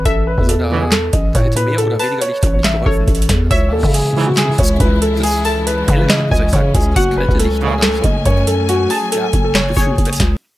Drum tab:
HH |x-----------x-----------x-----x-----x-----x-----|x-----o-----x-----x-----x-----------x-x-x-x-----|x-----------x-----------x-----x-----x-----x-----|x-----o-----x-----x-----x-----------x-----x-----|
CP |------------------------x-----------------------|------------------------x-----------------------|------------------------x-----------------------|------------------------x-----------------------|
SD |------------------------o-----------------------|------------------------o-----------------o-----|------------------------o-----------------------|------------------------o-----------------------|
BD |o--------o--------------------o-----o-----------|------------------o-----------o-----o-----o-----|o--------o--------------------o-----o-----------|------------------o-----------o-----o-----o-----|

HH |x-----------x-----------x-----x-----x-----x-----|x-----o-----x-----x-----x-----------x-x-x-x-----|
CP |------------------------x-----------------------|------------------------x-----------------------|
SD |------------------------o-----------------------|------------------------o-----------------o-----|
BD |o--------o--------------------o-----o-----------|------------------o-----------o-----o-----o-----|